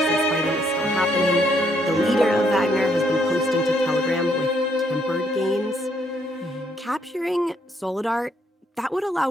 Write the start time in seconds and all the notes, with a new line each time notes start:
Already playing: G#2 C#4 D#4 C#5 D#5 G#5
0.07 G#4
0.43 C#4 C#5
0.81 G#3
1.21 F3
1.58 G#3
1.93 G#2 C4 C5
2.00 G#3
2.07 D#4
2.14 G#4
2.21 D#5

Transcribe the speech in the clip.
says fighting is still happening. The leader of Wagner has been posting to Telegram with tempered gains. Mm-hmm. Capturing Soledar, that would allow